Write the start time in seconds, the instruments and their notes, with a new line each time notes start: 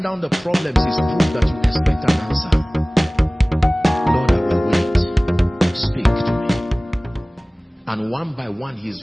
0.32 snare
0.54 snare
0.76 fm bass D#2, grand piano A#3 D#4 F#4, kick
0.98 fm bass D#2
1.20 fm bass D#2, snare
1.42 fm bass D#2, kick
1.64 kick
1.75 fm bass D#2
1.86 fm bass D#2, kick
2.08 fm bass D#2, snare
2.30 fm bass C#2
2.52 fm bass D#2, kick
2.74 fm bass D#2
2.96 fm bass D#2, snare
3.19 fm bass D#2, kick
3.40 kick
3.52 fm bass D#2
3.63 fm bass D#2, grand piano F#5, kick
3.85 fm bass D#2, grand piano A#3 D#4 F#4 G#5, snare
4.07 fm bass D#2, grand piano A#5
4.29 fm bass F2, grand piano G#3 C4 F4, kick
4.51 fm bass F2
4.73 fm bass F2, snare
4.95 fm bass F2, kick
5.17 kick
5.28 fm bass F2
5.39 fm bass F2, kick
5.61 fm bass F2, snare
5.83 fm bass G#1
6.05 fm bass A#1, grand piano A#3 D4 F4, kick
6.27 fm bass A#1
6.49 fm bass A#1, snare
6.71 fm bass A#1, kick
6.93 kick
7.05 fm bass A#1
7.15 fm bass A#1, grand piano A#3 D4 F4, kick
7.38 fm bass A#1, grand piano A#5, snare
7.59 fm bass G#1, kick